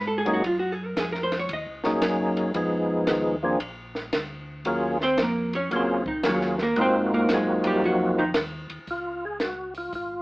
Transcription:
0.00 0.42 G#2 medium
0.07 0.25 A4 medium
0.18 0.31 G#4 medium
0.26 0.42 F#3 medium
0.26 0.42 A#3 medium
0.26 0.42 C#4 medium
0.26 0.43 D#4 medium
0.26 0.43 G#4 medium
0.26 ride soft
0.33 0.43 F#4 medium
0.44 0.95 F#2 medium
0.44 0.59 F4 medium
0.44 kick soft
0.44 ride medium
0.59 0.72 F#4 medium
0.72 0.86 G#4 medium
0.86 0.95 A#4 loud
0.96 1.48 F2 medium
0.96 1.12 G#4 medium
0.96 kick soft
0.96 snare medium
0.96 hi-hat pedal medium
0.96 ride medium
1.12 1.30 A#4 medium
1.12 snare soft
1.23 1.36 C5 medium
1.32 snare soft
1.32 ride medium
1.39 1.49 C#5 medium
1.49 1.66 D#2 medium
1.49 kick soft
1.49 ride medium
1.53 2.53 D#5 medium
1.67 1.84 C#2 medium
1.84 2.01 A#1 medium
1.84 2.51 F#3 medium
1.84 2.51 A#3 medium
1.84 2.52 C#4 medium
1.84 2.52 D#4 medium
1.84 2.52 G#4 medium
1.84 snare medium
2.02 2.53 F#2 medium
2.02 kick soft
2.02 snare medium
2.02 hi-hat pedal medium
2.02 ride medium
2.37 ride soft
2.54 3.06 F2 medium
2.54 3.35 F3 medium
2.54 3.36 G#3 medium
2.54 3.36 B3 medium
2.54 3.36 D#4 medium
2.54 3.37 G#4 medium
2.54 kick soft
2.54 ride medium
3.07 3.59 D#2 loud
3.07 kick soft
3.07 snare medium
3.07 hi-hat pedal medium
3.07 ride medium
3.43 3.59 F3 medium
3.43 3.59 A#3 medium
3.43 3.59 C4 medium
3.43 3.59 D4 medium
3.43 3.60 G#4 medium
3.60 4.11 A#1 medium
3.60 kick soft
3.60 ride medium
3.95 snare soft
4.13 4.64 D2 medium
4.13 kick soft
4.13 snare medium
4.13 hi-hat pedal medium
4.13 ride medium
4.65 5.17 D#2 medium
4.65 4.97 F#3 medium
4.65 4.98 A#3 medium
4.65 4.98 C#4 medium
4.65 4.98 F4 medium
4.65 4.98 G#4 medium
4.65 kick soft
4.65 ride medium
5.01 5.19 C4 loud
5.01 5.19 C5 loud
5.01 snare soft
5.18 5.69 F2 loud
5.18 kick soft
5.18 snare medium
5.18 hi-hat pedal medium
5.18 ride medium
5.22 5.55 A#3 medium
5.22 5.55 A#4 medium
5.53 5.72 C#4 medium
5.53 5.72 C#5 medium
5.53 ride soft
5.71 6.22 C#2 medium
5.71 6.03 F#3 medium
5.71 6.03 A#3 medium
5.71 6.03 C#4 medium
5.71 6.03 F4 medium
5.71 6.04 G#4 medium
5.71 kick soft
5.71 ride medium
5.75 6.07 C4 medium
5.75 6.07 C5 medium
6.06 6.24 D#3 soft
6.06 6.24 D#4 medium
6.06 kick medium
6.23 6.75 D#2 medium
6.23 6.56 F#3 medium
6.23 6.56 A#3 medium
6.23 6.56 C#4 medium
6.23 6.56 F4 medium
6.23 6.57 G#4 medium
6.23 kick soft
6.23 snare medium
6.23 hi-hat pedal medium
6.23 ride medium
6.28 6.60 F#3 medium
6.28 6.60 F#4 medium
6.41 snare soft
6.58 snare soft
6.62 6.78 A#3 medium
6.62 6.78 A#4 medium
6.76 7.27 G#2 medium
6.76 8.24 A#3 medium
6.76 8.24 C4 medium
6.76 8.25 D#4 medium
6.76 8.25 F4 medium
6.76 8.24 F#4 medium
6.76 kick soft
6.76 ride medium
6.81 7.13 C4 medium
6.81 7.13 C5 medium
7.14 7.30 A#3 medium
7.14 7.30 A#4 medium
7.29 7.80 F#2 medium
7.29 kick soft
7.29 snare medium
7.29 hi-hat pedal medium
7.29 ride medium
7.34 7.66 G#3 medium
7.34 7.66 G#4 medium
7.64 7.83 G3 medium
7.64 7.83 G4 medium
7.64 ride medium
7.82 8.33 F2 medium
7.82 8.18 F#4 medium
7.82 kick soft
7.86 8.18 F#3 medium
8.18 8.29 D#3 medium
8.18 8.29 D#4 medium
8.34 8.67 D#2 loud
8.34 kick soft
8.34 snare medium
8.34 hi-hat pedal medium
8.34 ride medium
8.70 8.79 D#2 soft
8.70 ride medium
8.87 9.89 C#2 medium
8.87 9.25 F4 medium
8.87 kick soft
8.87 open hi-hat soft
9.25 9.42 G#4 medium
9.40 9.74 F#4 medium
9.40 snare medium
9.40 closed hi-hat medium
9.75 9.93 F4 medium
9.75 open hi-hat soft
9.93 10.21 G#1 medium
9.93 10.21 F4 medium
9.93 kick soft
9.93 open hi-hat soft

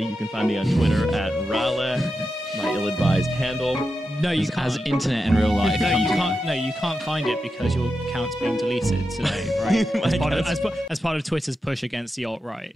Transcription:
0.00 0.76 A#4 soft
0.38 0.67 E4 soft
0.38 0.67 F#4 soft
0.38 0.68 F#5 soft
0.76 1.68 D#2 soft
0.76 1.48 D#2 medium
0.76 1.14 B4 medium
1.14 1.88 C#5 medium
1.52 1.79 D#4 soft
1.52 1.79 F#4 soft
1.52 1.81 B5 soft
1.89 4.88 D#5 medium
2.63 2.90 D#4 soft
2.63 2.90 F#4 medium
2.63 2.92 B5 soft
2.99 3.72 E1 soft
2.99 3.93 E2 medium
3.75 4.05 C#4 soft
3.75 4.05 G#4 soft
3.75 4.04 C#6 soft
4.92 5.20 C#4 soft
4.92 5.20 G#4 soft
4.92 5.20 C#6 soft
5.29 6.02 D#2 medium
5.29 6.23 D#2 medium
5.29 6.41 F#5 medium
6.06 6.35 D#4 soft
6.06 6.35 F#4 soft
6.06 6.36 B5 soft
6.45 6.84 E5 medium
6.85 7.24 D#5 medium
7.24 7.53 D#4 soft
7.24 7.53 F#4 soft
7.24 7.63 C#5 medium
7.24 7.53 B5 soft
7.62 8.40 E1 soft
7.62 8.62 E2 medium
7.62 8.84 B4 medium
8.43 8.73 C#4 soft
8.43 8.73 E4 soft
8.43 8.74 G#5 soft
8.83 9.62 F#1 soft
8.83 9.85 F#2 soft
8.83 9.24 A#4 medium
9.24 10.08 C#5 medium
9.65 9.97 A#3 soft
9.65 9.97 E4 soft
9.65 9.97 F#5 soft
10.08 10.88 B1 soft
10.08 10.88 B2 soft
10.08 10.88 C#5 medium

